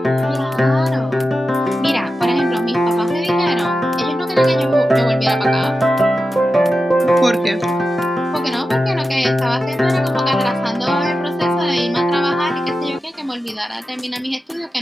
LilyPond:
<<
  \new Staff \with { instrumentName = "Steel pan" } { \time 12/8 \key c \major \tempo 4. = 111 r1. | r1. | c''4 d''8 e''4 g''8 g''4 e''8 e''4 c''8 | d''4 c''8 c''2 r2 r8 |
r1. | r1. | }
  \new Staff \with { instrumentName = "Kora" } { \time 12/8 \key c \major a'8 d'4. r4. d'8 c'4 e'4~ | e'8 g'4. r8 d''4 g'8 f'4 a'4~ | a'8 d'4. r8 a'4 d'8 c'4 e'4~ | e'8 g'4. r8 d''4 g'8 f'4 a'4~ |
a'8 r2 a'4 d'8 c'4 e'4~ | e'8 g'4. r8 d''4 g'8 f'4 a'4 | }
  \new Staff \with { instrumentName = "Kora" } { \clef bass \time 12/8 \key c \major c4 r8 c4 r8 c4 r8 g4 r8 | f4 r8 f4 r8 f4 r8 c'4 r8 | c4 r8 c4 r8 c4 r8 g4 r8 | f4 r8 f4 r8 f4 r8 c'4 r8 |
c4 r8 c4 r8 c4 r8 g4 r8 | f4 r8 f4 r8 f4 r8 c'4 r8 | }
>>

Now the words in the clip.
claro. Mira, por ejemplo, mis papás me dijeron, ellos no querían que yo, yo volviera para acá. ¿Por qué? Porque no, porque lo que estaba haciendo era como que atrasando el proceso de irme a trabajar y qué sé yo qué, que me olvidara de terminar mis estudios, que